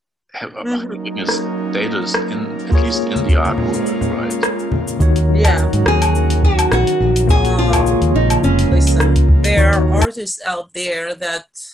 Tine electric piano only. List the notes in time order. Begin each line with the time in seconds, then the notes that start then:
2.69 A#3 F4 G#4
2.75 C#5
4.99 D#3 D#4 F#4 C#5
5.42 D#3 D#4 F#4
5.47 C#5
7.27 A#3 F4 G#4 C#5
7.70 A#3 F4 G#4
7.76 C#5
9.56 D#3 D#4 F#4 C#5
9.99 D#3 D#4